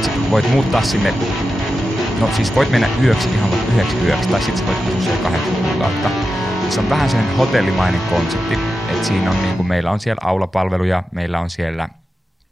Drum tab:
CC |x-x-x-x-x-x-x-x-|x-x-x-x-x-x-x-x-|x-x-x-x-x-x-x-x-|x-x-x-x---------|
HH |----------------|----------------|----------------|----------------|
SD |----o-------o---|-o--o-------o---|-o--o-------o---|-o--o---o-------|
T1 |----------------|----------------|----------------|----------o-----|
T2 |----------------|----------------|----------------|------------o---|
FT |----------------|----------------|----------------|--------------o-|
BD |ooo--ooooooo-ooo|ooo--ooooooo-ooo|ooo--ooooooo-ooo|ooo--oo---------|

CC |----------------|----------------|x---------------|
HH |o---o---o---o---|o---o---o---o---|----------------|
SD |--o-o-------o--o|----o-------o---|----------------|
T1 |----------------|----------------|----------------|
T2 |----------------|----------------|----------------|
FT |----------------|----------------|----------------|
BD |o-----o-o-------|o-----o-o-------|o---------------|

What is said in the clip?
Sä voit muuttaa sinne, no siis voit mennä yöksi ihan vaikka yhdeksi yöksi tai sitten sä voit asua siellä kahdeksan kuukautta. Ja se on vähän sellainen hotellimainen konsepti, että siinä on niin kuin meillä on siellä aulapalveluja, meillä on siellä–